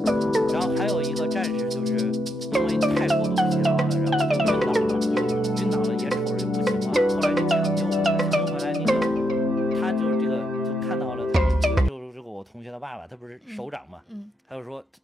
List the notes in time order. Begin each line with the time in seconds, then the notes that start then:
0.04 C3 A3 C4 E4 G4 B4 D5, shaker
0.21 shaker
0.34 A4, shaker
0.49 shaker
0.61 shaker
0.76 shaker
0.88 shaker
1.04 shaker
1.16 shaker
1.31 shaker
1.44 shaker
1.59 shaker
1.71 shaker
1.86 shaker
1.99 shaker
2.13 shaker
2.26 shaker
2.41 shaker
2.52 D3 F#3 A3 D4 E4 F#4 C5, shaker
2.69 shaker
2.81 D5, shaker
2.97 cross-stick, shaker
3.09 E5, shaker
3.24 shaker
3.37 F#5, shaker
3.51 shaker
3.64 E5, shaker
3.79 cross-stick, shaker
3.91 shaker
4.06 shaker
4.12 F#5
4.19 E5, shaker
4.30 D5, shaker
4.40 E5
4.45 B2 G3 A3 D4 F#4 G4 A4 D5 F#5, shaker
4.49 B4
4.62 cross-stick, shaker
4.74 A4, shaker
4.89 shaker
5.02 shaker
5.17 cross-stick, shaker
5.29 shaker
5.44 shaker
5.57 shaker
5.72 shaker
5.84 shaker
5.99 shaker
6.11 cross-stick, shaker
6.27 shaker
6.39 shaker
6.54 shaker
6.67 cross-stick, shaker
6.82 shaker
6.92 E3 G3 D4 E4 F#4 B4 D5, shaker
7.09 shaker
7.22 D5, shaker
7.37 cross-stick, shaker
7.49 E5, shaker
7.65 shaker
7.77 shaker
7.92 shaker
8.04 E5, shaker
8.19 cross-stick, shaker
8.32 D5, shaker
8.47 shaker
8.59 shaker
8.74 shaker
8.85 C3 A3 B3 E4 G4 C5, shaker
8.89 C4 C5
9.02 cross-stick, shaker
11.34 D2 C3 F#3 E4 C5, kick, high agogo, shaker
11.50 shaker
11.62 D5, shaker
11.77 C2, cross-stick, shaker